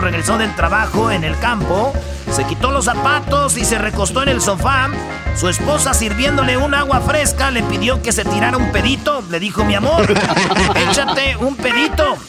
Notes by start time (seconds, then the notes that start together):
Already playing: G#1 C5 D#5
0.11 C5 D#5, high conga
0.27 D#2 C4 D#4 G#4, bombo rim, cowbell, high conga, short guiro
0.44 G#4 C5, bombo rim, short guiro
0.61 C#2 G#4 C#5, bombo low, bombo rim, cowbell, long guiro
0.79 G4 A#4
0.93 G#1 C#4 F4 G#4, bombo rim, cowbell, high conga, short guiro
1.11 G#4 C5, bombo rim, short guiro
1.27 C#2 G#4 C#5, bombo low, bombo rim, cowbell, long guiro
1.44 high conga
1.60 G#1 C#4 F4 A#4, bombo low, bombo rim, cowbell, high conga, low conga, low timbale, short guiro
1.78 bombo rim, short guiro
1.94 C#2, bombo low, bombo rim, cowbell, long guiro
2.27 G#1 C#4 F4 G#4, bombo rim, cowbell, high conga, short guiro
2.44 bombo rim, short guiro
2.60 C#2, bombo low, bombo rim, cowbell, long guiro
2.77 high conga
2.94 G#1 C#4 F4 G#4, bombo rim, cowbell, high conga, low timbale, short guiro
3.11 bombo rim, short guiro
3.27 D#2, bombo low, bombo rim, cowbell, long guiro
3.59 A#1 A#3 D#4 G4, bombo rim, cowbell, high conga, short guiro
3.77 bombo rim, short guiro
3.93 D#2, bombo low, bombo rim, cowbell, long guiro
4.10 high conga
4.26 A#1 A#3 D#4 F4, bombo low, bombo rim, cowbell, high conga, low conga, short guiro
4.43 bombo rim, short guiro
4.60 G#1, bombo low, bombo rim, cowbell, long guiro
4.77 C5 D#5
4.92 D#2 C4 D#4 G#4, bombo rim, cowbell, high conga, short guiro
5.09 C#5 F5, bombo rim, short guiro
5.26 G#1 C5 D#5, bombo low, bombo rim, cowbell, long guiro
5.44 C5 D#5
5.59 D#2 C4 D#4 G#4, bombo rim, cowbell, high conga, low timbale, short guiro
5.75 G#4 C5, bombo rim, short guiro
5.93 C#2 G#4 C#5, bombo low, bombo rim, cowbell, long guiro
6.10 C#5 F5
6.26 G#1 C#4 F4 G#4, bombo rim, cowbell, high conga, short guiro
6.42 F5 G#5, bombo rim, low conga, short guiro
6.59 C#2 C#5 F5, bombo low, bombo rim, cowbell, long guiro
6.76 high conga
6.92 G#1 C#4 F4 G#4, bombo low, bombo rim, cowbell, high conga, low conga, low timbale, short guiro
7.08 bombo rim, short guiro
7.25 C#2, bombo low, bombo rim, cowbell, long guiro
7.59 G#1 C#4 F4 G#4, bombo rim, cowbell, high conga, short guiro
7.75 bombo rim, short guiro
7.92 C#2, bombo low, bombo rim, cowbell, long guiro
8.09 high conga
8.25 G#1 C#4 F4 G#4, bombo rim, cowbell, high conga, low timbale, short guiro
8.42 bombo rim, short guiro
8.59 G#1 C4 D#4 G#4 C5 D#5 G#5, bombo low, high conga, high timbale, long guiro
8.75 G#1 C4 D#4 G#4 C5 D#5 G#5, bombo low, high conga, high timbale, long guiro
9.59 G#1 C4 D#4 G#4 C5 D#5 G#5, bombo low, high conga, high timbale, long guiro
9.92 G#1, bombo low, bombo rim, long guiro
10.25 C4 D#4 G#4, bombo rim, high conga, short guiro
10.42 C4 D#4 G4, bombo rim, short guiro
10.59 G#1, bombo low, bombo rim, long guiro
10.92 D#2 C4 D#4 G#4, bombo rim, high conga, short guiro
11.09 bombo rim, short guiro
11.26 D#2, bombo low, bombo rim, long guiro
11.59 A#3 D#4 G4, bombo rim, high conga, short guiro
11.76 A#3 D#4 G4, bombo rim, short guiro
11.93 D#2, bombo low, bombo rim, long guiro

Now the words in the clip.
regresó del trabajo en el campo, se quitó los zapatos y se recostó en el sofá. Su esposa, sirviéndole un agua fresca, le pidió que se tirara un pedito. Le dijo, mi amor, échate un pedito.